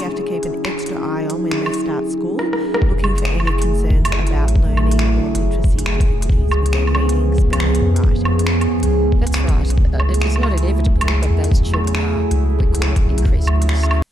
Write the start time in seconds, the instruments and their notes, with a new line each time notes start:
Already playing: ambient pad D3 F#3 C#4 E4 G#4
0.43 closed hi-hat
0.65 finger snap
0.79 closed hi-hat
0.86 closed hi-hat
1.30 closed hi-hat
1.51 finger snap
1.66 low woodblock
1.74 closed hi-hat
2.39 cross-stick
2.53 cross-stick
2.74 cross-stick
2.81 sub bass F#1, ambient pad F#3 A3 E4 G#4, kick
3.04 low woodblock
3.18 closed hi-hat
3.25 finger snap
3.40 low woodblock
3.47 low woodblock
3.62 closed hi-hat
3.90 kick
4.05 closed hi-hat, low woodblock
4.12 finger snap
4.27 closed hi-hat
4.34 sub bass A1
4.48 closed hi-hat
4.56 kick
4.77 low woodblock
4.91 closed hi-hat
4.99 finger snap
5.35 sub bass F#1, closed hi-hat
5.64 kick
5.79 closed hi-hat
5.86 finger snap
6.00 kick, closed hi-hat
6.08 sub bass E1
6.22 closed hi-hat
6.29 sub bass C#2, ambient pad F3 B3 C#4, kick
6.51 low woodblock
6.66 closed hi-hat
6.73 finger snap
6.87 low woodblock
6.95 low woodblock
7.09 closed hi-hat
7.38 kick
7.53 closed hi-hat, low woodblock
7.60 finger snap
7.75 closed hi-hat
7.82 sub bass F2
7.96 closed hi-hat
8.04 kick
8.25 low woodblock
8.39 closed hi-hat
8.47 finger snap
8.61 closed hi-hat, low woodblock
8.83 sub bass C#2, closed hi-hat
9.12 kick
9.27 closed hi-hat
9.34 finger snap
9.48 kick, closed hi-hat
9.56 sub bass B1
9.70 closed hi-hat
9.78 sub bass C#2, ambient pad F#3 A3 E4, kick
10.00 low woodblock
10.14 closed hi-hat
10.22 finger snap
10.36 low woodblock
10.43 low woodblock
10.58 closed hi-hat
10.86 kick
11.01 closed hi-hat, low woodblock
11.08 finger snap
11.23 closed hi-hat
11.30 sub bass E2
11.44 closed hi-hat
11.52 kick
11.74 low woodblock
11.87 closed hi-hat
11.95 finger snap
12.31 sub bass C#2, closed hi-hat
12.60 kick
12.75 closed hi-hat
12.82 finger snap
12.96 kick, closed hi-hat
13.04 sub bass B1
13.18 closed hi-hat
13.25 sub bass D2, ambient pad C#4 G#4, kick
13.47 low woodblock
13.62 closed hi-hat
13.69 finger snap
13.83 low woodblock
13.91 low woodblock